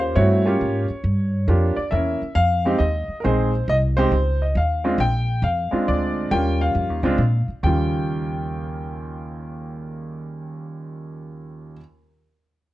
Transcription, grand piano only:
0.00 0.14 A#3 medium
0.00 0.14 C#4 medium
0.00 0.15 F4 medium
0.00 0.15 G4 medium
0.00 0.14 C5 medium
0.15 0.42 A3 medium
0.15 0.42 C4 medium
0.15 0.42 E4 medium
0.15 0.42 F#4 medium
0.15 1.73 C#5 medium
0.45 0.83 A#3 medium
0.45 0.84 C#4 medium
0.45 0.84 F4 medium
0.45 0.84 G4 medium
1.48 1.74 A#3 medium
1.48 1.74 D4 medium
1.48 1.75 F4 medium
1.48 1.75 G4 medium
1.76 1.91 D5 medium
1.91 2.18 A#3 medium
1.91 2.18 C#4 medium
1.91 2.19 E4 soft
1.91 2.19 A#4 medium
1.91 2.32 E5 medium
2.35 2.77 F5 loud
2.65 2.79 G#3 medium
2.65 2.79 C4 medium
2.65 2.80 D#4 medium
2.65 2.80 G4 medium
2.78 3.16 D#5 medium
3.20 3.50 G#3 medium
3.20 3.25 A#4 medium
3.24 3.50 C4 medium
3.24 3.51 D#4 medium
3.24 3.51 G#4 medium
3.24 3.66 C5 medium
3.69 3.76 D#5 loud
3.97 4.11 G#3 medium
3.97 4.11 C4 medium
3.97 4.12 D#4 medium
3.97 4.12 G4 medium
3.97 4.42 C5 loud
4.42 4.57 D#5 medium
4.57 4.98 F5 medium
4.84 4.98 G#3 medium
4.84 4.99 C4 medium
4.84 4.99 D4 medium
4.84 4.99 F4 medium
5.00 5.46 G5 loud
5.44 5.85 F5 medium
5.71 6.28 G#3 medium
5.71 6.29 C4 medium
5.71 6.29 D4 medium
5.71 6.29 F4 medium
5.88 6.29 D5 medium
6.31 6.99 G3 medium
6.31 6.99 A#3 medium
6.31 6.99 C#4 medium
6.31 7.00 F4 medium
6.31 6.61 G5 loud
6.62 7.45 F5 medium
7.04 7.18 G#3 medium
7.04 7.18 C4 medium
7.04 7.19 D4 medium
7.04 7.19 F4 medium
7.63 11.76 D#2 medium
7.63 11.77 C#3 medium
7.63 11.77 G3 medium
7.63 11.78 F4 medium
7.63 11.73 G5 medium

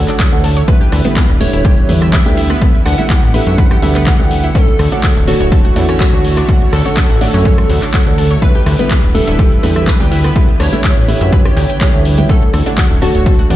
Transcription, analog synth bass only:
0.32 0.64 D2 medium
0.92 1.02 D2 loud
1.29 1.47 D1 loud
1.53 1.85 D1 medium
1.89 2.21 E2 medium
2.26 2.57 D2 medium
2.86 2.95 D2 medium
3.23 3.41 A1 loud
3.47 3.78 F#2 medium
3.82 4.14 D2 medium
4.19 4.51 D2 medium
4.79 4.89 D2 loud
5.16 5.34 D1 loud
5.40 5.72 D1 medium
5.76 6.08 E2 medium
6.13 6.44 D2 medium
6.73 6.82 D2 loud
7.10 7.28 A1 medium
7.34 7.65 F#2 medium
7.69 7.79 D2 loud
8.06 8.38 D2 medium
8.66 8.76 D2 loud
9.03 9.21 D1 loud
9.27 9.59 D1 medium
9.63 9.95 E2 medium
10.00 10.31 D2 medium
10.60 10.70 D2 loud
10.97 11.15 A1 medium
11.21 11.52 F#2 medium
11.57 11.66 D2 loud
11.94 12.25 D2 medium
12.54 12.63 D2 loud
12.90 13.09 D1 loud
13.15 13.46 D1 medium
13.50 13.55 E2 medium

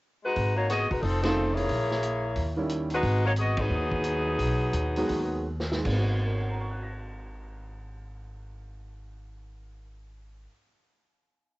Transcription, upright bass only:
0.36 0.87 G#1 medium
0.90 1.02 E1 medium
1.02 1.66 F1 medium
1.69 2.33 A#1 medium
2.36 3.00 D#2 medium
3.03 3.67 G#1 medium
3.70 4.35 D#2 medium
4.39 4.72 B1 medium
4.73 5.07 D#2 medium
5.10 5.82 D#2 medium
5.85 10.45 G#1 medium

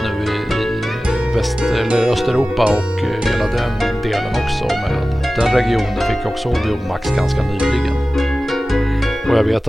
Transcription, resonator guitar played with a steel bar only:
0.00 0.25 A4 medium
0.00 0.26 C#5 medium
0.26 0.47 G#4 medium
0.26 0.49 B4 medium
0.51 0.81 A4 medium
0.51 0.82 C#5 medium
0.82 2.42 B4 medium
0.82 2.43 D#5 medium
3.25 3.56 A#4 medium
3.25 3.57 C#5 medium
3.57 3.77 B4 medium
3.57 3.79 D#5 medium
3.80 3.89 C#5 medium
3.80 3.89 F5 medium
4.13 4.33 D#5 medium
4.13 4.34 F#5 medium
4.34 4.65 D#5 medium
4.34 4.67 G#5 medium
4.69 5.18 D#5 medium
4.69 5.09 F#5 loud
5.09 5.23 F5 loud
5.23 5.42 C#5 medium
5.23 5.44 F5 medium
5.46 5.75 D#5 medium
5.46 5.78 F#5 medium
5.79 5.97 C5 medium
5.79 5.99 D#5 medium
6.00 6.49 C5 medium
6.00 6.49 F5 medium
6.55 7.37 C5 medium
6.55 7.37 D#5 medium
7.62 8.12 G#4 medium
7.62 8.03 B4 medium
8.03 8.18 A#4 medium
8.18 8.48 G#4 medium
8.18 8.51 C#5 medium
8.48 8.69 F#4 medium
8.48 8.69 A#4 medium
8.69 9.00 G#4 medium
8.69 9.02 B4 medium
9.02 9.54 A#4 medium
9.02 9.55 C#5 medium

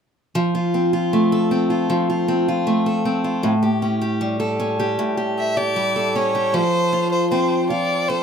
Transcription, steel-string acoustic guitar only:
0.35 1.88 F3 medium
0.55 0.92 F4 soft
0.74 1.50 C4 soft
0.93 1.69 F4 soft
1.13 2.66 A3 medium
1.32 2.86 A4 medium
1.51 2.27 C4 soft
1.70 2.08 F4 soft
1.90 3.52 F3 medium
2.10 2.47 F4 soft
2.28 3.04 C4 soft
2.48 3.23 F4 soft
2.67 3.66 A3 soft
2.86 3.66 A4 soft
3.05 3.52 C4 soft
3.24 3.52 F4 soft
3.43 4.98 A2 medium
3.63 4.00 G4 soft
3.82 4.58 C#4 soft
4.01 4.78 G4 soft
4.21 5.75 G3 medium
4.40 5.96 A4 medium
4.60 5.38 C#4 soft
4.80 5.16 G4 soft
4.99 6.62 A2 medium
5.17 5.56 G4 soft
5.57 6.34 G4 soft
5.76 6.62 G3 medium
5.96 8.09 A4 medium
6.16 6.62 C#4 soft
6.35 6.62 G4 soft
6.54 8.22 F3 medium
6.93 7.69 F4 soft
7.32 8.22 C4 medium
7.70 8.22 F4 soft
8.10 8.22 A4 medium

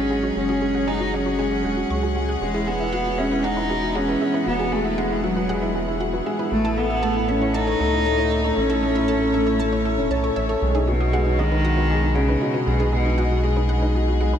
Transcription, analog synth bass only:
0.00 0.31 G#1 medium
0.36 1.64 F#1 loud
1.64 1.84 E1 medium
1.90 2.37 C#2 medium
2.41 4.16 E1 loud
4.46 6.21 E1 loud
6.51 7.75 A1 loud
7.80 8.52 C#2 medium
8.57 9.99 A1 loud
9.98 10.10 E1 medium
10.10 10.30 B1 medium
10.36 10.56 A1 medium
10.62 12.37 B1 loud
12.67 14.39 B1 loud

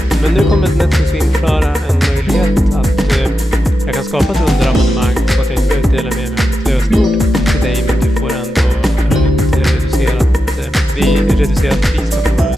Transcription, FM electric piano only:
0.00 0.33 A3 medium
0.00 0.34 E4 medium
0.00 0.35 G4 medium
0.00 0.36 B4 medium
0.00 0.37 D5 medium
0.36 2.24 D3 medium
0.36 2.25 D4 medium
0.36 2.26 E4 medium
0.41 2.27 G4 medium
0.41 0.48 B4 medium
0.49 2.31 C5 medium
2.27 4.42 G3 medium
2.27 4.43 D4 medium
2.27 4.44 E4 medium
2.32 4.45 A4 medium
2.32 4.19 B4 medium
4.21 4.35 D5 medium
4.21 4.34 G5 medium
4.35 4.48 E5 medium
4.35 4.47 A5 medium
4.49 4.62 B4 medium
4.49 4.62 F#5 medium
4.63 4.76 B4 medium
4.63 4.88 E5 medium
4.72 6.88 A3 medium
4.72 6.89 E4 medium
4.72 6.90 G4 medium
4.78 6.90 B4 medium
4.78 6.91 C5 medium
6.90 9.06 A3 medium
6.90 9.07 E4 medium
6.90 9.08 G4 medium
6.96 9.09 B4 medium
6.96 7.02 C5 medium
7.04 9.13 D5 medium
9.09 10.97 D3 medium
9.09 10.98 D4 medium
9.09 10.99 E4 medium
9.14 11.00 G4 medium
9.14 11.01 C5 medium
10.99 12.56 G3 medium
10.99 12.56 D4 medium
10.99 12.56 E4 medium
11.05 12.56 A4 medium
11.05 12.56 B4 medium
12.12 12.37 D5 medium
12.39 12.52 E5 medium

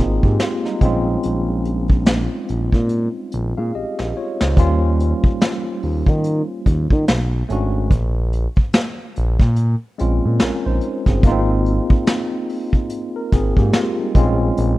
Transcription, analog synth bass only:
0.00 0.20 G#1 medium
0.24 0.38 G#2 medium
0.82 1.17 A#1 loud
1.25 2.28 A#1 loud
2.50 2.70 A#1 medium
2.73 3.08 A#2 medium
3.34 3.54 A#1 loud
3.58 3.72 A#2 medium
3.75 3.85 A#1 soft
4.00 4.13 A#1 medium
4.41 4.55 C#2 medium
4.58 5.13 D#2 loud
5.25 5.31 D#2 soft
5.84 6.04 D#2 medium
6.07 6.42 D#3 medium
6.67 6.87 D#2 medium
6.92 7.05 D#3 medium
7.09 7.43 B1 loud
7.50 7.93 G#1 medium
7.92 8.47 A#1 loud
8.58 8.64 A#1 soft
9.18 9.37 A#1 loud
9.40 9.75 A#2 medium
10.01 10.21 A#1 medium
10.25 10.39 A#2 medium
10.42 10.51 A#1 soft
10.66 10.80 A#1 medium
11.07 11.21 G1 medium
11.24 11.80 G#1 loud
11.91 11.98 G#1 soft
13.33 13.54 G#1 medium
13.58 13.72 G#2 loud
14.16 14.51 A#1 loud
14.59 14.79 A#1 loud

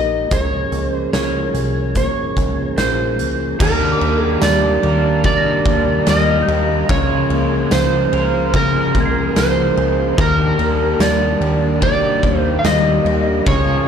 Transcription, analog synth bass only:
0.00 0.26 A#1 medium
0.31 0.68 C#2 medium
0.72 1.09 C#2 medium
1.13 1.50 C#2 medium
1.54 2.09 C2 medium
2.37 2.73 C#2 medium
2.77 3.20 A#1 medium
3.19 3.55 C#2 medium
3.60 3.96 D#2 loud
4.01 4.38 D#2 medium
4.42 4.79 D#2 loud
4.84 5.38 D#2 loud
5.65 6.02 D#2 medium
6.07 6.43 D#2 loud
6.48 6.84 D#2 loud
6.89 7.25 C#2 loud
7.30 7.66 C#2 medium
7.72 8.08 C#2 loud
8.13 8.67 C#2 loud
8.95 9.31 C#2 loud
9.36 9.72 C#2 medium
9.77 10.13 C#2 loud
10.18 10.54 D#2 medium
10.58 10.95 D#2 medium
11.00 11.36 D#2 loud
11.40 11.95 D#2 loud
12.23 12.59 D#2 loud
12.64 13.00 D#2 loud
13.05 13.41 D#2 loud
13.46 13.83 C#2 loud

